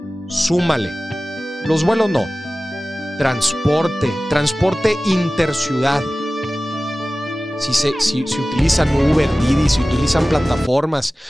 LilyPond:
<<
  \new Staff \with { instrumentName = "Lead electric guitar" } { \time 4/4 \key d \major \tempo 4 = 112 r4 g''4 g''4 a''4 | g''2 d''4. b'8 | a'8. cis''8. d''8 e''4 d''4 | d''2. r8 b'8 |
a'8. cis''8. d''8 b'16 cis''8. d''16 e''8. | }
  \new Staff \with { instrumentName = "Vibraphone" } { \time 4/4 \key d \major r8 e''8 d''8 d''8 d''8 b'4 b'8 | r8 e''8 d''8 d''8 d''8 b'4 b'8 | r8 e''8 d''8 d''8 d''8 a'4 a'8 | r8 e''8 d''8 d''8 d''8 a'4 a'8 |
r8 e''8 d''8 d''8 d''8 a'4 a'8 | }
  \new Staff \with { instrumentName = "Clean electric guitar" } { \time 4/4 \key d \major g,8 b8 g'8 d'8 g'8 b8 g8 b8 | g,8 b8 g'8 d'8 g'8 b8 g8 b8 | a,8 d'8 a'8 e'8 a'8 d'8 a8 d'8 | a,8 d'8 a'8 e'8 a'8 d'8 a8 d'8 |
d,8 d8 fis'8 a8 fis'8 d8 a,8 d8 | }
  \new Staff \with { instrumentName = "Fingered electric bass" } { \clef bass \time 4/4 \key d \major r1 | r1 | r1 | r1 |
d,,1 | }
  \new DrumStaff \with { instrumentName = "Drums" } \drummode { \time 4/4 r4 r4 r4 r4 | r4 r4 r4 r4 | r4 r4 r4 r4 | r4 r4 r4 r4 |
<cymc bd>8 hh8 <hh sn>8 hh8 <hh bd>8 hh8 <hh sn>8 hh8 | }
>>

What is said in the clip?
Súmale. Los vuelos no. Transporte, transporte interciudad. Si, se, si, utilizan Uber, Didi, si utilizan plataformas,